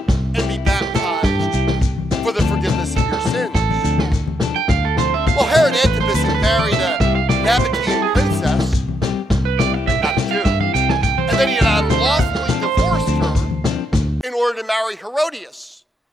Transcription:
0.08 fingered electric bass C2, kick, snare, shekere
0.38 clean electric guitar C4 E4 G4, snare, shekere
0.55 clean electric guitar E4, muted clean electric guitar stroke
0.66 clean electric guitar G4, kick, low conga, shekere
0.81 snare
0.94 clean electric guitar E4 A4, snare, low conga, shekere
0.99 clean electric guitar G4
1.23 fingered electric bass G2, clean electric guitar G4, kick, snare, shekere
1.39 clean electric guitar E4 G4, snare, high conga
1.53 fingered electric bass C2, clean electric guitar C4 E4 G4, shekere
1.67 snare, high conga
1.81 kick, shekere
1.98 high conga
2.11 clean electric guitar C4 E4 G4, snare, low conga, shekere
2.39 fingered electric bass D2, clean electric guitar F3 C4 D4 A4, kick, snare, shekere
2.67 clean electric guitar F3 C4 D4, snare, low conga, shekere
2.71 clean electric guitar A4
2.84 clean electric guitar C4 D4 A4
2.96 clean electric guitar A4, kick, low conga, shekere
3.12 snare
3.25 clean electric guitar F3 C4 D4 A4, snare, low conga, shekere
3.54 fingered electric bass A1, clean electric guitar A4, kick, snare, shekere
3.69 clean electric guitar C4 D4 A4, high conga
3.82 fingered electric bass D2, clean electric guitar F3 C4 D4 A4, shekere
3.98 snare, high conga
4.11 kick, snare, shekere
4.27 high conga
4.40 clean electric guitar F3 D4 A4, snare, low conga, shekere
4.56 clean electric guitar G5
4.68 fingered electric bass D2, clean electric guitar F5, kick, snare, shekere
4.85 clean electric guitar A4
4.97 clean electric guitar F3 C4 D4 C5, snare, low conga, shekere
5.01 clean electric guitar A4
5.14 clean electric guitar C4 D4 A4 E5
5.27 clean electric guitar F5, kick, low conga, shekere
5.41 snare
5.55 clean electric guitar F3 C4 D4, snare, low conga, shekere
5.60 clean electric guitar A4
5.71 clean electric guitar C5
5.84 fingered electric bass A1, clean electric guitar B4, kick, snare, high conga, shekere
5.99 clean electric guitar D4 A4 C5, snare, high conga
6.04 clean electric guitar C4
6.14 fingered electric bass D2, clean electric guitar F3 C4 D4 B4, shekere
6.19 clean electric guitar A4
6.24 clean electric guitar A4, snare
6.29 high conga
6.34 clean electric guitar B4
6.42 clean electric guitar C5, kick, shekere
6.59 clean electric guitar D5, high conga
6.72 clean electric guitar C4 D4 E5, muted clean electric guitar stroke, snare, low conga, shekere
6.76 clean electric guitar A4
6.87 clean electric guitar F5
7.00 fingered electric bass C2, clean electric guitar G3 C4 E4 E5, kick, snare, shekere
7.04 clean electric guitar G4
7.15 clean electric guitar F5
7.29 clean electric guitar G3 C4 E4 G4 D5, snare, low conga, shekere
7.44 clean electric guitar E4 G4 B4
7.49 clean electric guitar C4
7.58 clean electric guitar C5, kick, low conga, shekere
7.73 clean electric guitar B4, snare
7.87 clean electric guitar G3 C4 E4 G4 A4, snare, shekere
8.02 clean electric guitar G#4
8.15 fingered electric bass G2, clean electric guitar G4, kick, snare, shekere
8.31 clean electric guitar C4 E4 G4, snare, high conga
8.44 fingered electric bass C2, clean electric guitar G3 C4 E4 G4, shekere
8.59 snare, high conga
8.73 kick, shekere
8.88 high conga
9.02 clean electric guitar G3 C4 G4, muted clean electric guitar stroke, snare, low conga, shekere
9.30 fingered electric bass C2, kick, snare, shekere
9.45 clean electric guitar B4
9.59 clean electric guitar G3 C4 E4 G4 D5, snare, low conga, shekere
9.74 clean electric guitar C4 E4 G4, muted clean electric guitar stroke
9.87 clean electric guitar E5, kick, snare, low conga, shekere
10.03 clean electric guitar G5, snare
10.17 clean electric guitar G3 C4 E4 G4, snare, low conga, shekere
10.31 clean electric guitar F5
10.45 fingered electric bass G2, clean electric guitar E5, kick, snare, shekere
10.60 clean electric guitar C4 E4 G4 F5, high conga
10.74 fingered electric bass C2, clean electric guitar G3 C4 E4 G4 G5, shekere
10.89 clean electric guitar G#5, snare, high conga
11.03 clean electric guitar G5, kick, snare, shekere
11.18 clean electric guitar C5, high conga
11.32 clean electric guitar G3 C4 E4 E5, snare, low conga, shekere
11.36 clean electric guitar G4
11.47 clean electric guitar G5
11.61 fingered electric bass D2, clean electric guitar F3 C4 D4 A4 F5, kick, snare, shekere
11.77 clean electric guitar A4
11.90 clean electric guitar F3 C4 D4 A4 C5, snare, low conga, shekere
12.05 clean electric guitar C4 A4 E5
12.19 clean electric guitar F5, kick, snare, low conga, shekere
12.35 snare
12.48 clean electric guitar F3 C4 D4 A4, snare, low conga, shekere
12.63 clean electric guitar C5
12.77 fingered electric bass A1, kick, snare, shekere
12.92 clean electric guitar C4 D4 A4, snare, high conga
13.06 fingered electric bass D2, clean electric guitar F3 C4 D4 A4, shekere
13.22 snare, high conga
13.35 kick, shekere
13.51 high conga
13.64 clean electric guitar F3 C4 D4, muted clean electric guitar stroke, snare, low conga, shekere
13.92 fingered electric bass D2, kick, snare, shekere

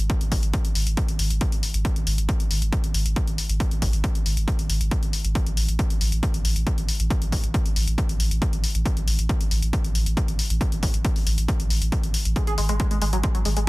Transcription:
0.10 kick, closed hi-hat
0.21 sub bass G#1, closed hi-hat
0.32 sub bass G#1, kick, open hi-hat
0.43 sub bass G#1, closed hi-hat
0.54 kick, closed hi-hat
0.65 closed hi-hat
0.75 sub bass G#1, open hi-hat
0.87 sub bass G#1, closed hi-hat
0.97 kick, closed hi-hat
1.08 sub bass G#1, closed hi-hat
1.19 sub bass G#1, open hi-hat
1.30 sub bass G#1, closed hi-hat
1.41 kick, closed hi-hat
1.52 sub bass G#1, closed hi-hat
1.63 open hi-hat
1.74 sub bass G#1, closed hi-hat
1.85 kick, closed hi-hat
1.96 sub bass G#1, closed hi-hat
2.07 sub bass G#1, open hi-hat
2.18 sub bass G#1, closed hi-hat
2.29 kick, closed hi-hat
2.40 closed hi-hat
2.51 sub bass G#1, open hi-hat
2.62 sub bass G#1, closed hi-hat
2.73 kick, closed hi-hat
2.84 sub bass G#1, closed hi-hat
2.94 sub bass G#1, open hi-hat
3.06 sub bass G#1, closed hi-hat
3.16 kick, closed hi-hat
3.27 sub bass G#1, closed hi-hat
3.38 open hi-hat
3.49 sub bass G#1, closed hi-hat
3.60 kick, closed hi-hat
3.71 sub bass G#1, closed hi-hat
3.82 sub bass G#1, kick, open hi-hat
3.93 sub bass G#1, closed hi-hat
4.04 kick, closed hi-hat
4.15 closed hi-hat
4.26 sub bass G#1, open hi-hat
4.37 sub bass G#1, closed hi-hat
4.48 kick, closed hi-hat
4.59 sub bass G#1, closed hi-hat
4.70 sub bass G#1, open hi-hat
4.81 sub bass G#1, closed hi-hat
4.91 kick, closed hi-hat
5.03 sub bass G#1, closed hi-hat
5.13 open hi-hat
5.25 sub bass G#1, closed hi-hat
5.35 kick, closed hi-hat
5.46 sub bass A1, closed hi-hat
5.57 sub bass A1, open hi-hat
5.68 sub bass A1, closed hi-hat
5.79 kick, closed hi-hat
5.90 closed hi-hat
6.01 sub bass A1, open hi-hat
6.12 sub bass A1, closed hi-hat
6.23 kick, closed hi-hat
6.34 sub bass A1, closed hi-hat
6.45 sub bass A1, open hi-hat
6.56 sub bass A1, closed hi-hat
6.67 kick, closed hi-hat
6.78 sub bass A1, closed hi-hat
6.89 open hi-hat
7.00 sub bass A1, closed hi-hat
7.10 kick, closed hi-hat
7.22 sub bass A1, closed hi-hat
7.32 sub bass A1, kick, open hi-hat
7.43 sub bass A1, closed hi-hat
7.54 kick, closed hi-hat
7.66 closed hi-hat
7.76 sub bass A1, open hi-hat
7.87 sub bass A1, closed hi-hat
7.98 kick, closed hi-hat
8.09 sub bass A1, closed hi-hat
8.20 sub bass A1, open hi-hat
8.31 sub bass A1, closed hi-hat
8.42 kick, closed hi-hat
8.53 sub bass A1, closed hi-hat
8.64 open hi-hat
8.75 sub bass A1, closed hi-hat
8.86 kick, closed hi-hat
8.97 sub bass A1, closed hi-hat
9.07 sub bass A1, open hi-hat
9.19 sub bass A1, closed hi-hat
9.29 kick, closed hi-hat
9.41 closed hi-hat
9.51 sub bass A1, open hi-hat
9.62 sub bass A1, closed hi-hat
9.73 kick, closed hi-hat
9.84 sub bass A1, closed hi-hat
9.95 sub bass A1, open hi-hat
10.06 sub bass A1, closed hi-hat
10.17 kick, closed hi-hat
10.28 sub bass A1, closed hi-hat
10.39 open hi-hat
10.50 sub bass A1, closed hi-hat
10.61 kick, closed hi-hat
10.72 sub bass A1, closed hi-hat
10.83 sub bass A1, kick, open hi-hat
10.94 sub bass A1, closed hi-hat
11.05 kick, closed hi-hat
11.16 open hi-hat
11.26 sub bass A1, open hi-hat
11.38 sub bass A1, closed hi-hat
11.48 kick, closed hi-hat
11.59 sub bass A1, closed hi-hat
11.70 sub bass A1, open hi-hat
11.81 sub bass A1, closed hi-hat
11.92 kick, closed hi-hat
12.03 sub bass A1, closed hi-hat
12.14 open hi-hat
12.25 sub bass A1, closed hi-hat
12.36 synth arpeggio sound G#3, kick, closed hi-hat
12.47 sub bass G#1, synth arpeggio sound G#4, closed hi-hat
12.58 sub bass G#1, synth arpeggio sound G#3, open hi-hat
12.69 sub bass G#1, synth arpeggio sound G#3, closed hi-hat
12.80 synth arpeggio sound G#3, kick, closed hi-hat
12.91 synth arpeggio sound G#3, closed hi-hat
13.02 sub bass G#1, synth arpeggio sound G#3, open hi-hat
13.13 sub bass G#1, synth arpeggio sound F#3, closed hi-hat
13.23 synth arpeggio sound G#3, kick, closed hi-hat
13.35 sub bass G#1, synth arpeggio sound F#3, closed hi-hat
13.45 sub bass G#1, synth arpeggio sound G#3, open hi-hat
13.57 sub bass G#1, synth arpeggio sound G#3, closed hi-hat

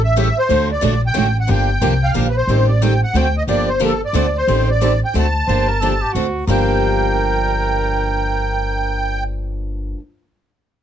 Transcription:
Already playing: upright bass A1
0.04 accordion E5
0.16 steel-string acoustic guitar C#3 E3 G3 A3 C#4 E4 G4 A4
0.38 accordion C5
0.49 upright bass D2, steel-string acoustic guitar D3 F#3 A3 D4 F#4 A4
0.72 accordion D5
0.81 upright bass A#1, steel-string acoustic guitar D3 F#3 A3 D4 F#4 A4
1.07 accordion G5
1.14 upright bass A1, steel-string acoustic guitar D3 F#3 A3 D4 F#4
1.19 steel-string acoustic guitar A4
1.40 accordion F#5
1.47 upright bass G1, steel-string acoustic guitar D3 F3 A#3 D4 G4
1.52 accordion G5
1.81 upright bass C2, steel-string acoustic guitar D3 F3 A#3 D4 G4
2.04 accordion F5
2.14 upright bass A#1, steel-string acoustic guitar D3 F3 A#3 D4 G4
2.29 accordion B4
2.37 accordion C5
2.47 upright bass A1, steel-string acoustic guitar D#3 G3 C4 G4 A4
2.69 accordion D5
2.82 steel-string acoustic guitar D#3 G3 C4 G4 A4, accordion G5
3.04 accordion F#5
3.13 upright bass D2, steel-string acoustic guitar D3 A3 C4 F#4 A4, accordion G5
3.38 accordion D#5
3.47 upright bass G1, steel-string acoustic guitar D3 F3 A#3 D4 G4, accordion D5
3.68 accordion C5
3.79 steel-string acoustic guitar D3 F3 A#3 D4 G4
3.84 accordion A4
4.05 accordion D5
4.13 upright bass D2, steel-string acoustic guitar D3 A3 C4 F#4 A4
4.37 accordion C5
4.47 upright bass A1, steel-string acoustic guitar D#3 G3 C4 G4 A4
4.71 accordion D5
4.81 steel-string acoustic guitar D#3 G3 C4 G4 A4
5.05 accordion G5
5.14 upright bass D2, steel-string acoustic guitar D3 A3 C4 F#4 A4
5.19 accordion A5
5.47 upright bass G1, steel-string acoustic guitar D3 F3 A#3 D4 G4, cor anglais C5
5.68 cor anglais A#4
5.81 steel-string acoustic guitar D3 F3 A#3 D4 G4, cor anglais A4
6.01 cor anglais G4
6.13 upright bass D2, steel-string acoustic guitar D3 A3 C4 F#4 A4, cor anglais F#4
6.47 upright bass G1, steel-string acoustic guitar G2 D3 F3 A#3 D4 G4, cor anglais A#4, accordion G5

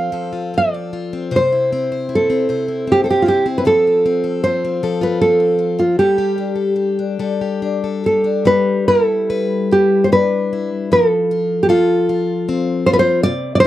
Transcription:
Already playing: steel-string acoustic guitar F3 C4 F4 A4, nylon-string guitar F5
0.12 steel-string acoustic guitar F3 A4
0.33 steel-string acoustic guitar F4
0.54 steel-string acoustic guitar C4, nylon-string guitar D5
0.74 steel-string acoustic guitar A4
0.93 steel-string acoustic guitar F4
1.13 steel-string acoustic guitar C4
1.31 steel-string acoustic guitar C3 C5
1.36 nylon-string guitar C5
1.52 steel-string acoustic guitar E4
1.72 steel-string acoustic guitar C4
1.92 steel-string acoustic guitar C5
2.09 steel-string acoustic guitar E4
2.15 nylon-string guitar A4
2.30 steel-string acoustic guitar C4
2.49 steel-string acoustic guitar C3 C5
2.68 steel-string acoustic guitar E4
2.87 steel-string acoustic guitar C4
2.92 nylon-string guitar G4
3.04 nylon-string guitar A4, steel-string acoustic guitar C5
3.11 nylon-string guitar G4
3.22 steel-string acoustic guitar E4, nylon-string guitar F4
3.28 nylon-string guitar G4
3.46 steel-string acoustic guitar C4
3.58 nylon-string guitar B4
3.65 steel-string acoustic guitar F3 A4, nylon-string guitar A4
3.87 steel-string acoustic guitar F4
4.06 steel-string acoustic guitar C4
4.24 steel-string acoustic guitar A4
4.44 steel-string acoustic guitar F4, nylon-string guitar C5
4.65 steel-string acoustic guitar C4
4.83 steel-string acoustic guitar F3 A4
5.01 steel-string acoustic guitar F4, nylon-string guitar B4
5.21 steel-string acoustic guitar C4, nylon-string guitar A4
5.40 steel-string acoustic guitar A4
5.59 steel-string acoustic guitar F4
5.79 steel-string acoustic guitar C4, nylon-string guitar F4
5.99 steel-string acoustic guitar G3 A4, nylon-string guitar G4
6.18 steel-string acoustic guitar G4
6.38 steel-string acoustic guitar D4
6.56 steel-string acoustic guitar A4
6.76 steel-string acoustic guitar G4
6.99 steel-string acoustic guitar D4
7.19 steel-string acoustic guitar G3 A4
7.41 steel-string acoustic guitar G4
7.62 steel-string acoustic guitar D4
7.84 steel-string acoustic guitar A4
8.04 steel-string acoustic guitar G4, nylon-string guitar A4
8.24 steel-string acoustic guitar D4
8.45 steel-string acoustic guitar G3, nylon-string guitar B4
8.88 steel-string acoustic guitar E4, nylon-string guitar A4
9.30 steel-string acoustic guitar B4
9.71 steel-string acoustic guitar E4, nylon-string guitar G4
10.04 nylon-string guitar C5
10.12 steel-string acoustic guitar D4, nylon-string guitar B4
10.53 steel-string acoustic guitar E4
10.92 steel-string acoustic guitar F3, nylon-string guitar A4
11.31 steel-string acoustic guitar F4
11.63 nylon-string guitar G4
11.69 nylon-string guitar F4, steel-string acoustic guitar A4
12.09 steel-string acoustic guitar F4
12.49 steel-string acoustic guitar C4
12.86 steel-string acoustic guitar F4, nylon-string guitar C5
12.93 nylon-string guitar B4
12.99 nylon-string guitar C5
13.23 steel-string acoustic guitar C3, nylon-string guitar D5
13.55 nylon-string guitar D5
13.60 nylon-string guitar C5

